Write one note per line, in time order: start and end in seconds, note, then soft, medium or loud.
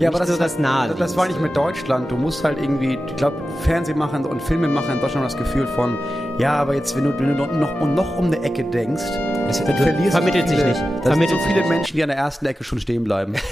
0.08 2.27 A#1 medium
0.08 1.23 D3 medium
0.08 1.22 D4 medium
0.08 1.22 F4 medium
0.08 0.91 A#4 medium
0.92 2.03 C5 loud
1.21 4.51 D#3 medium
1.21 4.50 C4 medium
1.21 3.43 G4 medium
2.02 2.30 A#4 medium
2.30 4.47 A1 medium
2.30 2.57 C5 medium
2.57 2.84 D5 medium
2.85 3.12 D#5 medium
3.13 3.42 D5 medium
3.41 5.59 F4 medium
3.41 3.98 C5 loud
3.96 4.23 A4 medium
4.23 4.50 C5 medium
4.51 8.67 A#1 medium
4.51 5.64 D3 medium
4.51 8.68 A#3 medium
4.51 5.35 D5 loud
5.34 6.42 D#5 loud
5.59 6.42 G3 medium
5.59 6.39 D#4 medium
6.41 6.69 C5 loud
6.67 8.81 F3 medium
6.67 8.80 F4 medium
6.67 6.95 D5 medium
6.94 7.21 D#5 loud
7.22 7.47 F5 loud
7.48 7.74 D#5 loud
7.75 8.28 D5 loud
8.84 10.97 A#1 medium
8.84 9.89 G3 medium
8.84 9.89 A#3 medium
8.84 9.88 D4 medium
8.84 9.61 F5 loud
9.66 9.92 G5 loud
9.92 10.45 G3 medium
9.92 10.46 A#3 medium
9.92 10.45 D4 medium
9.92 10.19 G5 loud
10.21 10.46 F5 loud
10.45 11.00 G3 medium
10.45 11.03 A#3 medium
10.45 11.02 D4 medium
10.45 10.74 F5 loud
10.75 10.87 G5 loud
11.00 11.86 A#1 medium
11.00 11.86 G3 loud
11.00 11.86 C4 medium
11.00 11.86 E4 medium
11.00 11.82 A#5 loud